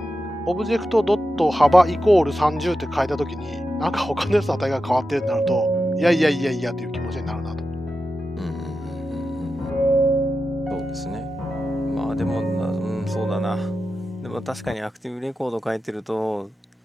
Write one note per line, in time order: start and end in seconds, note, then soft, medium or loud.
0.00 1.66 D#2 medium
0.00 1.34 A3 soft
0.00 0.55 B3 soft
0.00 0.46 E4 soft
0.00 0.28 F#4 soft
0.00 1.46 B4 medium
0.00 1.66 D#5 medium
0.00 1.37 G#5 medium
0.29 1.67 F#4 soft
0.56 1.08 B3 soft
0.81 1.27 C#4 soft
0.81 1.66 F#5 medium
1.09 3.10 B3 soft
1.35 1.66 A3 soft
1.63 4.27 E2 medium
1.63 5.20 E5 medium
1.92 3.93 G#3 soft
2.26 2.84 E4 soft
2.56 3.03 D#4 soft
2.56 3.98 A5 medium
2.85 4.84 E4 soft
3.11 3.65 B3 soft
3.38 3.86 C#4 soft
3.38 5.20 G#5 medium
3.67 4.83 B3 soft
3.94 4.51 G#3 soft
4.22 5.20 G#2 soft
4.22 5.19 G#4 medium
4.52 5.19 G#3 soft
4.84 5.19 B3 soft
4.84 5.20 E4 soft
5.15 6.06 A2 soft
5.15 6.06 C#5 medium
5.45 6.98 F#3 soft
5.73 6.06 C#4 soft
5.73 6.62 F#4 soft
6.01 6.98 B2 soft
6.01 6.93 D#5 medium
6.31 6.61 B3 soft
6.62 8.47 B3 soft
6.62 6.98 F#4 soft
6.94 9.76 E2 soft
6.94 9.76 D#5 medium
7.25 9.40 E3 soft
7.55 8.18 G#4 soft
7.87 8.41 F#4 soft
7.87 11.49 E5 soft
8.19 9.67 G#4 soft
8.49 9.09 B3 soft
8.80 9.33 C#4 soft
9.11 9.76 B3 soft
9.41 9.60 E3 soft
9.58 11.37 C#2 soft
9.58 11.40 E3 soft
9.65 11.43 C#4 soft
9.65 11.47 G#4 soft
9.71 12.34 C#5 medium
10.66 12.07 F#5 medium
11.38 12.28 C#2 soft
11.38 12.29 E3 soft
11.45 12.31 C#4 soft
11.45 12.25 G#4 soft
11.51 12.34 E5 soft
12.17 12.99 G#2 soft
12.17 13.02 F#3 soft
12.23 13.05 D#4 soft
12.23 13.08 G#4 soft
12.30 14.74 D#5 medium
13.00 14.74 G#2 soft
13.00 14.74 F#3 soft
13.06 14.74 D#4 soft
13.06 14.74 G#4 soft
13.12 14.74 C5 medium
14.66 14.74 C#2 soft
14.66 14.74 G#3 soft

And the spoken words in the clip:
オブジェクトドット幅イコール30って変えたときに、なんか他のやつの値が変わってるってなると、いやいやいやいやっていう気持ちになるなと。うんうんうんうんうん。うんそうですね。まあでもなうんそうだな。でも確かにアクティブレコード書いてると